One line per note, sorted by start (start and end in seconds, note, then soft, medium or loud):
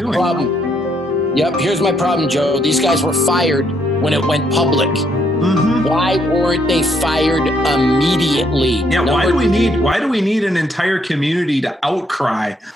0.00 0.16 G1 soft
0.00 0.19 A#3 soft
0.00 0.19 D4 soft
0.00 0.19 A4 soft
0.15 2.91 F1 medium
0.15 2.85 F2 medium
0.15 0.41 G3 medium
0.15 0.65 F4 medium
0.15 1.50 C6 medium
0.39 0.64 F3 soft
0.39 0.76 G4 medium
0.62 0.86 G3 medium
0.62 0.99 C4 soft
0.62 1.11 G4 medium
0.85 1.08 F3 soft
0.85 1.22 C5 soft
1.08 1.33 G3 medium
1.08 1.56 F4 medium
1.08 1.45 G4 medium
1.31 1.55 F3 soft
1.31 1.68 C4 soft
1.53 1.79 G3 soft
1.53 2.02 D4 medium
1.53 1.91 C5 medium
1.53 1.96 D6 medium
1.77 1.99 F3 medium
1.77 2.14 G4 medium
2.00 2.24 G3 soft
2.00 3.79 C4 medium
2.00 2.37 C4 soft
2.00 2.86 D#6 medium
2.23 2.47 F3 medium
2.23 2.59 C5 soft
2.44 2.69 G3 soft
2.44 2.80 G4 medium
2.67 2.89 F3 soft
2.67 2.90 C4 medium
2.89 5.58 G1 medium
2.89 5.52 G2 medium
2.89 3.12 A#3 medium
2.89 4.19 D6 loud
3.11 3.35 A3 medium
3.11 3.48 G4 medium
3.34 3.58 A#3 medium
3.34 3.70 A#3 medium
3.56 3.78 A3 medium
3.56 3.92 A4 medium
3.79 4.02 A#3 medium
3.79 4.25 A#3 medium
3.79 4.15 G4 medium
4.00 4.24 A3 medium
4.00 4.36 A#3 medium
4.22 4.47 A#3 medium
4.22 4.70 C4 medium
4.22 4.58 A4 medium
4.22 4.63 C6 loud
4.46 4.67 A3 medium
4.46 4.80 G4 medium
4.66 5.02 A#3 medium
4.66 4.92 A#3 medium
4.66 5.15 D4 medium
4.66 5.52 A#5 medium
4.88 5.24 A3 medium
4.88 5.13 A3 medium
5.11 5.35 A#3 medium
5.11 6.48 D#4 medium
5.11 5.47 G4 medium
5.33 5.56 A3 medium
5.33 5.56 A#3 medium
5.56 8.30 C2 medium
5.56 8.34 C2 medium
5.56 7.35 D#4 medium
5.56 7.34 D6 loud
5.78 6.14 D#4 medium
6.00 6.36 C4 medium
6.23 6.59 A#4 medium
6.46 6.83 D#4 medium
6.46 6.93 F4 medium
6.69 7.05 C4 soft
6.91 8.36 G4 medium
6.91 7.29 A#4 medium
7.17 7.54 D#4 medium
7.38 7.76 C4 medium
7.38 8.35 D#4 medium
7.38 8.30 C6 medium
7.63 8.01 A#4 soft
7.86 8.24 D#4 soft
8.11 8.34 C4 medium
8.33 9.92 D2 medium
8.33 9.92 F4 medium
8.33 9.92 A5 medium
8.58 8.96 F4 soft
8.82 9.20 C4 soft
9.06 9.44 A4 soft
9.30 9.68 F4 medium
9.54 9.92 C4 soft
9.80 9.92 A4 soft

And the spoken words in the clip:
doing. problem. Yep, here's my problem, Joe. These guys were fired when it went public. hmm Why weren't they fired immediately? Yeah, why do we need why do we need an entire community to outcry